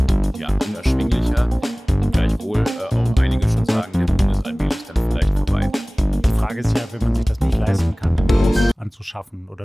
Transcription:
0.08 G1 G3, kick, closed hi-hat
0.23 muted clean electric guitar stroke, closed hi-hat
0.34 A#3, closed hi-hat
0.48 G1, closed hi-hat
0.60 D4, snare
0.75 closed hi-hat
0.85 C2, muted clean electric guitar stroke, kick, closed hi-hat
1.00 A#3, closed hi-hat
1.12 A#1, kick, closed hi-hat
1.26 D4, closed hi-hat
1.37 A#1, muted clean electric guitar stroke, kick, closed hi-hat
1.51 C4, closed hi-hat
1.62 A#3, snare
1.77 muted clean electric guitar stroke, closed hi-hat
1.88 G1, kick, closed hi-hat
2.02 A#3, closed hi-hat
2.13 A1 A3, kick, closed hi-hat
2.28 muted clean electric guitar stroke, closed hi-hat
2.40 A#3, closed hi-hat
2.54 A1, closed hi-hat
2.65 C4, snare
2.80 closed hi-hat
2.91 A#1, muted clean electric guitar stroke, closed hi-hat
3.06 A3, closed hi-hat
3.17 C2, kick, closed hi-hat
3.31 C4, closed hi-hat
3.42 A1, muted clean electric guitar stroke, kick, closed hi-hat
3.57 A#3, closed hi-hat
3.69 A2 A3, snare
3.83 muted clean electric guitar stroke, closed hi-hat
3.94 F2, closed hi-hat
4.07 F#1 A3, kick, closed hi-hat
4.19 G1 G3, kick, closed hi-hat
4.34 muted clean electric guitar stroke, closed hi-hat
4.45 A#3, closed hi-hat
4.59 G1, closed hi-hat
4.71 D4, snare
4.85 closed hi-hat
4.96 A#1, muted clean electric guitar stroke, kick, closed hi-hat
5.11 A#3, closed hi-hat
5.22 G1, kick, closed hi-hat
5.36 D4, closed hi-hat
5.47 G1, muted clean electric guitar stroke, kick, closed hi-hat
5.62 C4, closed hi-hat
5.73 A#3, snare
5.88 muted clean electric guitar stroke, closed hi-hat
5.98 G1, kick, closed hi-hat
6.13 A#3, closed hi-hat
6.24 A1 A3, kick, closed hi-hat
6.39 muted clean electric guitar stroke, closed hi-hat
6.50 A#3, closed hi-hat
6.64 A1, closed hi-hat
6.75 C4, snare
6.90 closed hi-hat
7.01 A#1, muted clean electric guitar stroke, closed hi-hat
7.15 A3, closed hi-hat
7.27 kick, closed hi-hat
7.41 C2 C4, closed hi-hat
7.52 A1, muted clean electric guitar stroke, kick, closed hi-hat
7.67 G2 A#3, closed hi-hat
7.78 E2 A3, snare
7.93 muted clean electric guitar stroke
8.03 E1, mid tom
8.18 F#1 A3, floor tom
8.28 G1 G3 A#3 D4 F4 A4, kick, crash
8.44 closed hi-hat
8.55 G1 G6, closed hi-hat

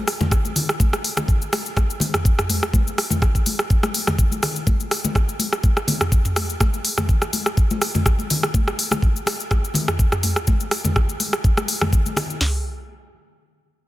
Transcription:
0.08 cross-stick, open hi-hat, shaker
0.21 mid tom, high conga, low conga, shaker
0.31 kick, cross-stick, shaker
0.45 high conga, shaker
0.56 open hi-hat, low conga, shaker
0.69 cross-stick, shaker
0.80 kick, high conga, shaker
0.93 cross-stick, shaker
1.04 open hi-hat, shaker
1.17 cross-stick, high conga, low conga, shaker
1.28 kick, shaker
1.42 shaker
1.53 cross-stick, open hi-hat, high conga, shaker
1.66 shaker
1.76 kick, cross-stick, high conga, shaker
1.90 shaker
2.00 open hi-hat, high conga, low conga, shaker
2.14 cross-stick, mid tom, shaker
2.25 kick, shaker
2.39 cross-stick, mid tom, shaker
2.50 mid tom, open hi-hat, high conga, shaker
2.63 cross-stick, shaker
2.73 kick, high conga, shaker
2.87 shaker
2.98 cross-stick, open hi-hat, shaker
3.10 mid tom, high conga, low conga, shaker
3.22 kick, cross-stick, shaker
3.35 kick, shaker
3.46 open hi-hat, high conga, shaker
3.59 cross-stick, shaker
3.70 kick, shaker
3.83 cross-stick, high conga, shaker
3.94 open hi-hat, shaker
4.07 cross-stick, mid tom, high conga, low conga, shaker
4.19 kick, shaker
4.32 high conga, shaker
4.43 cross-stick, open hi-hat, low conga, shaker
4.56 shaker
4.67 kick, high conga, shaker
4.80 shaker
4.91 cross-stick, open hi-hat, shaker
5.04 high conga, low conga, shaker
5.15 kick, cross-stick, shaker
5.29 shaker
5.39 open hi-hat, high conga, shaker
5.53 cross-stick, shaker
5.64 kick, high conga, shaker
5.77 cross-stick, shaker
5.88 open hi-hat, high conga, low conga, shaker
6.01 cross-stick, mid tom, shaker
6.12 kick, shaker
6.25 mid tom, shaker
6.36 cross-stick, mid tom, open hi-hat, high conga, shaker
6.50 shaker
6.60 kick, cross-stick, high conga, shaker
6.74 shaker
6.85 open hi-hat, shaker
6.98 cross-stick, mid tom, high conga, low conga, shaker
7.09 kick, shaker
7.22 cross-stick, shaker
7.33 open hi-hat, high conga, shaker
7.46 cross-stick, shaker
7.57 kick, shaker
7.71 high conga, shaker
7.82 cross-stick, open hi-hat, shaker
7.95 mid tom, high conga, low conga, shaker
8.06 kick, cross-stick, shaker
8.19 high conga, shaker
8.30 open hi-hat, low conga, shaker
8.43 cross-stick, shaker
8.54 kick, high conga, shaker
8.68 cross-stick, shaker
8.79 open hi-hat, shaker
8.91 cross-stick, high conga, low conga, shaker
9.02 kick, shaker
9.16 shaker
9.26 cross-stick, open hi-hat, high conga, shaker
9.40 shaker
9.51 kick, cross-stick, high conga, shaker
9.64 shaker
9.74 open hi-hat, high conga, low conga, shaker
9.88 cross-stick, mid tom, shaker
9.99 kick, shaker
10.12 cross-stick, mid tom, shaker
10.23 mid tom, open hi-hat, high conga, shaker
10.36 cross-stick, shaker
10.47 kick, high conga, shaker
10.60 shaker
10.71 cross-stick, open hi-hat, shaker
10.84 mid tom, high conga, low conga, shaker
10.96 kick, cross-stick, shaker
11.09 shaker
11.20 open hi-hat, high conga, shaker
11.33 cross-stick, shaker
11.44 kick, shaker
11.57 cross-stick, high conga, shaker
11.68 open hi-hat, shaker
11.81 cross-stick, mid tom, high conga, low conga, shaker
11.93 kick, shaker
12.06 high conga, shaker
12.17 cross-stick, open hi-hat, low conga, shaker
12.30 shaker
12.41 snare, floor tom, open hi-hat

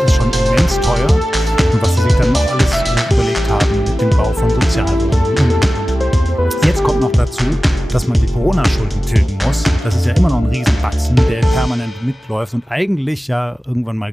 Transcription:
Already playing: F4 G4 A4 C5
0.08 F1, kick, closed hi-hat, tambourine
0.20 closed hi-hat, tambourine
0.33 F1 C5, open hi-hat, tambourine
0.46 closed hi-hat, tambourine
0.58 F1, kick, snare, clap, closed hi-hat, tambourine
0.71 G4, closed hi-hat, tambourine
0.84 F1, open hi-hat, tambourine
0.96 closed hi-hat, tambourine
1.09 D2 D4 A4 E5 F5, kick, closed hi-hat, tambourine
1.21 closed hi-hat, tambourine
1.34 A1, clap, open hi-hat, tambourine
1.47 A4, closed hi-hat, tambourine
1.59 F2, kick, snare, clap, closed hi-hat, tambourine
1.72 closed hi-hat, tambourine
1.84 F2, open hi-hat, tambourine
1.97 B4, closed hi-hat, tambourine
2.10 G1 G3 G4 B4 D5, kick, closed hi-hat, tambourine
2.22 snare, closed hi-hat, tambourine
2.35 D2 D5, open hi-hat, tambourine
2.48 closed hi-hat, tambourine
2.60 F1, kick, snare, clap, closed hi-hat, tambourine
2.73 E5, clap, closed hi-hat, tambourine
2.85 F1, open hi-hat, tambourine
2.98 clap, closed hi-hat, tambourine
3.11 A1 A3 C4 E4 G4, kick, closed hi-hat, crash
3.23 closed hi-hat
3.36 A1, clap, closed hi-hat
3.48 G4, closed hi-hat
3.61 A1, kick, snare, clap, closed hi-hat
3.74 closed hi-hat
3.86 A1, closed hi-hat
3.99 B4, closed hi-hat
4.12 A1, kick, closed hi-hat
4.24 closed hi-hat
4.37 A1 A4
4.50 closed hi-hat
4.62 A1, kick, snare, clap, closed hi-hat
4.74 E4, closed hi-hat
4.87 A1, closed hi-hat
5.00 closed hi-hat
5.12 E2 A4, kick, closed hi-hat
5.25 closed hi-hat
5.38 E2, clap, closed hi-hat
5.50 A4, closed hi-hat
5.63 C2, kick, snare, clap, closed hi-hat
5.75 closed hi-hat
5.88 C2, closed hi-hat
6.00 C5, closed hi-hat
6.13 E2, kick, closed hi-hat
6.26 closed hi-hat
6.38 E2 B4
6.51 closed hi-hat
6.64 G1, kick, snare, clap, closed hi-hat
6.76 G4, closed hi-hat
6.89 G1, closed hi-hat
7.01 closed hi-hat
7.14 F1 F4 A4, kick, closed hi-hat
7.27 closed hi-hat
7.39 F1, clap, closed hi-hat
7.52 closed hi-hat
7.64 F1, kick, snare, clap, closed hi-hat
7.77 closed hi-hat
7.90 F1, closed hi-hat
8.02 closed hi-hat
8.15 F1, kick, closed hi-hat
8.28 closed hi-hat
8.40 F1
8.53 closed hi-hat
8.65 F1, kick, snare, clap, closed hi-hat
8.78 closed hi-hat
8.91 F1, closed hi-hat
9.03 closed hi-hat
9.15 D2 D4 E5 F5, kick, closed hi-hat
9.28 closed hi-hat
9.41 A1, clap, closed hi-hat
9.54 closed hi-hat
9.66 F2, kick, snare, clap, closed hi-hat
9.79 closed hi-hat
9.91 F2, closed hi-hat
10.04 closed hi-hat
10.16 A1, kick, closed hi-hat
10.29 closed hi-hat
10.42 C2
10.54 closed hi-hat
10.67 D2, kick, snare, clap, closed hi-hat
10.79 closed hi-hat
10.92 D2, closed hi-hat
11.05 closed hi-hat
11.17 A1 A3 A4 C5 G5, kick, snare
11.43 A1 A4, kick, crash

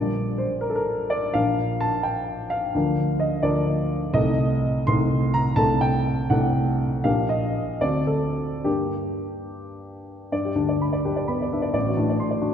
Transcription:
Already playing: A#1 G3 D4 A#4 D5
0.38 C5
0.61 A#4
0.70 A4
0.75 A#4
1.10 D5
1.34 A#1 F3 D4 A#4 F5
1.81 A5
2.03 G5
2.50 F5
2.74 D2 F3 D4 A#4
3.20 D#5
3.43 D2 F3 D4 A#4 D5
4.14 C2 A3 D#4 A4 D#5
4.87 C2 A3 D#4 A4 C6
5.34 A#5
5.56 C2 A3 D4 A4 A5
5.81 G5
6.30 C2 A3 D4 A4 F#5
7.04 A#1 A#3 D4 G4 F5
7.29 D#5
7.81 D2 C4 D4 F#4 D5
8.07 A4
8.64 G2 A#3 D4 G4
10.32 G2 D5
10.45 G4
10.55 D2 D4
10.69 D5
10.82 B5
10.93 D5
11.05 D4 G4
11.16 D5
11.28 B3 B5
11.42 D5
11.53 D4 E5
11.62 D5
11.73 A1 D5
11.87 F#4
11.96 A2 D4
12.09 D5
12.20 C6
12.31 D5
12.41 D4 F#4

